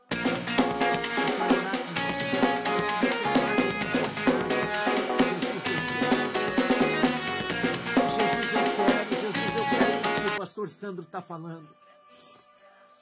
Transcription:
0.12 fingered electric bass A#1, distorted electric guitar A#3, kick, ride, shaker
0.25 distorted electric guitar A#3, snare, high conga
0.34 ride, low conga, shaker
0.48 distorted electric guitar A#3, shaker
0.58 grand piano A#3 C#4 F4 G#4, snare, ride, shaker
0.71 kick
0.81 distorted electric guitar A#3, grand piano A#3 C#4 F4 G#4, snare, ride, shaker
0.93 kick, high conga, shaker
1.04 ride, shaker
1.17 distorted electric guitar A#3, grand piano A#3 C#4 F4 G#4, snare
1.27 snare, ride, shaker
1.40 grand piano A#3 C#4 F4 G#4, shaker
1.50 distorted electric guitar A#3, snare, ride, high conga, shaker
1.73 snare, ride, shaker
1.87 shaker
1.96 fingered electric bass A#1, distorted electric guitar C#4, ride, shaker
2.09 kick, high conga
2.20 ride, low conga, shaker
2.33 snare, shaker
2.42 grand piano A#3 C#4 F4 G#4, distorted electric guitar C#4, snare, ride, shaker
2.56 ride
2.65 distorted electric guitar G#3, grand piano A#3 C#4 F4 G#4, ride, shaker
2.79 kick, high conga, shaker
2.89 distorted electric guitar G#3, ride, shaker
3.02 distorted electric guitar A#3, snare
3.12 distorted electric guitar A#4, ride, shaker
3.25 fingered electric bass C#2, grand piano A#3 C#4 F4 G#4, distorted electric guitar F4, shaker
3.35 grand piano A#3 C#4 F4 G#4, distorted electric guitar C#4, snare, ride, high conga, shaker
3.48 distorted electric guitar G#4
3.58 fingered electric bass A#1, snare, ride, shaker
3.71 kick, shaker
3.81 fingered electric bass G#1, distorted electric guitar G#3, kick, ride, shaker
3.94 distorted electric guitar G#3, snare, high conga
4.04 ride, low conga, shaker
4.17 distorted electric guitar G#3, shaker
4.27 grand piano G#3 B3 D#4 F#4, snare, ride, shaker
4.41 kick
4.50 distorted electric guitar G#3, grand piano G#3 B3 D#4 F#4, snare, ride, shaker
4.63 kick, high conga, shaker
4.74 ride, shaker
4.86 distorted electric guitar G#3, grand piano G#3 B3 D#4 F#4, snare
4.96 snare, ride, shaker
5.09 grand piano G#3 B3 D#4 F#4, shaker
5.19 distorted electric guitar G#3, snare, ride, high conga, shaker
5.42 snare, ride, shaker
5.56 shaker
5.66 fingered electric bass G#1, distorted electric guitar B3, ride, shaker
5.78 kick, high conga
5.88 ride, low conga, shaker
6.01 snare, shaker
6.11 grand piano G#3 B3 D#4 F#4, distorted electric guitar B3, snare, ride, shaker
6.25 ride
6.35 distorted electric guitar F#3, grand piano G#3 B3 D#4 F#4, ride, shaker
6.48 kick, high conga, shaker
6.58 distorted electric guitar F#3, snare, ride, shaker
6.70 distorted electric guitar G#3, snare, ride
6.80 fingered electric bass D#2, grand piano G#3 B3 D#4 F#4, distorted electric guitar G#4, snare, ride, shaker
6.94 distorted electric guitar D#4, shaker
7.03 distorted electric guitar B3, snare, ride, high conga, shaker
7.17 distorted electric guitar F#4
7.27 fingered electric bass F#1, ride, shaker
7.40 kick, shaker
7.50 fingered electric bass A#1, distorted electric guitar A#3, kick, ride, shaker
7.63 distorted electric guitar A#3, snare, high conga
7.73 ride, low conga, shaker
7.86 distorted electric guitar A#3, shaker
7.96 grand piano A#3 C#4 F4 G#4, snare, ride, shaker
8.09 kick
8.19 grand piano A#3 C#4 F4 G#4, distorted electric guitar A#3, snare, ride, shaker
8.33 kick, high conga, shaker
8.43 ride, shaker
8.55 grand piano A#3 C#4 F4 G#4, distorted electric guitar A#3, snare
8.66 snare, ride, shaker
8.79 grand piano A#3 C#4 F4 G#4, shaker
8.88 distorted electric guitar A#3, snare, ride, high conga, shaker
9.11 snare, ride, shaker
9.25 shaker
9.35 fingered electric bass A#1, distorted electric guitar C#4, ride, shaker
9.48 kick, high conga
9.58 ride, low conga, shaker
9.71 snare, shaker
9.80 grand piano A#3 C#4 F4 G#4, distorted electric guitar C#4, snare, ride, shaker
9.93 ride
10.04 distorted electric guitar G#3, grand piano A#3 C#4 F4 G#4, ride, shaker
10.17 kick, high conga, shaker
10.27 distorted electric guitar G#3, ride, shaker

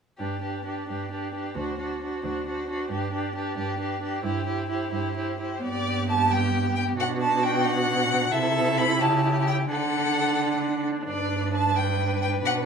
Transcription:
0.18 cello G2, viola D4, violin G4 B4
0.42 viola D4, violin G4 B4
0.65 viola D4, violin G4 B4
0.88 cello G2, viola D4, violin G4 B4
1.11 viola D4, violin G4 B4
1.34 viola D4, violin G4 B4
1.56 cello D2, viola D4, violin F#4 C5
1.78 viola D4, violin F#4 C5
2.01 viola D4, violin F#4 C5
2.24 cello D2, viola D4, violin F#4 C5
2.46 viola D4, violin F#4 C5
2.69 viola D4, violin F#4 C5
2.89 cello G2, viola D4, violin G4 B4
3.13 viola D4, violin G4 B4
3.35 viola D4, violin G4 B4
3.56 cello G2, viola D4, violin G4 B4
3.79 viola D4, violin G4 B4
4.02 viola D4, violin G4 B4
4.23 cello G2, viola E4, violin G4 C5
4.46 viola E4, violin G4 C5
4.70 viola E4, violin G4 C5
4.92 cello G2, viola E4, violin G4 C5
5.16 viola E4, violin G4 C5
5.39 viola E4, violin G4 C5
5.61 cello G2, viola B3, violin G4 D5
6.09 violin A5
6.31 violin G5
6.75 violin G5
6.98 cello B2, viola D4, violin F#4 F#5
7.21 violin A5
7.43 violin G5
7.64 violin F#5
8.31 cello C3, viola E4, violin A4 E5
8.78 violin B5
9.00 cello C#3, violin G4 A5
9.47 violin G5
9.69 cello D3, viola D4, violin A4 F#5
11.07 cello G2, violin B4 D5
11.54 violin A5
11.76 violin G5
12.21 violin G5
12.44 cello B2, viola D4, violin F#5

